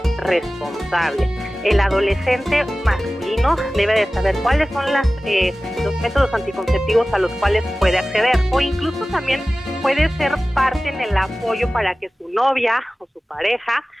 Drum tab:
SD |--o-ooooo-oo--o-o-|--o-ooooo--o--o-o-|-oooo-o-oooo--ooo-|--o-ooooo-oo--o-o-|
BD |o-----------o-----|o-----------o-----|o-------o---o-----|o-----------o-----|

SD |--o-ooooo-oo--o-o-|--o-ooooo-oo--o-o-|-oooo-o-o--o-ooooo|------------------|
BD |o-----------o-----|o-----------o-----|o-------o---o-----|o-----------------|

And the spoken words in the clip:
responsable. El adolescente masculino debe de saber cuáles son las eh, los métodos anticonceptivos a los cuales puede acceder o incluso también puede ser parte en el apoyo para que su novia o su pareja